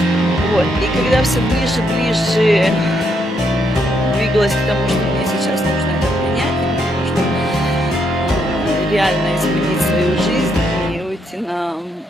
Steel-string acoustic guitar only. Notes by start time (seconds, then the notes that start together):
1.50 A2 E3 C4 E4 A4
1.87 C4 E4 A4
2.25 E3 C4 E4 A4
2.63 C4 E4 A4
3.00 E3 C4 E4 A4
3.38 C4 E4 A4
3.75 C3 G3 C4 D#4 G4
4.12 C4 D#4 G4
4.50 G3 C4 D#4 G4
4.88 C4 D#4 G4
5.25 G3 C4 D#4 G4
5.63 C4 D#4 G4
6.01 F3 C4 F4 G#4
6.39 C4 F4 G#4
6.78 F3 C4 F4 G#4
7.15 C4 F4 G#4
7.52 F3 C4 F4 G#4
7.91 C4 F4 G#4
8.28 G#2 D#3 G#3 C4 G#4
8.66 G#3 C4 G#4
9.03 G#3 C4 G#4
9.42 G#3 C4 D#4 G#4
9.78 G#3 C4 D#4 G#4
10.17 G#3 C4 D#4 G#4
10.54 A2 E3 C4 E4 A4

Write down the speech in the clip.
Вот. И когда все ближе, ближе двигалась к тому, что мне сейчас нужно это принять, и мне нужно э, реально изменить свою жизнь и уйти на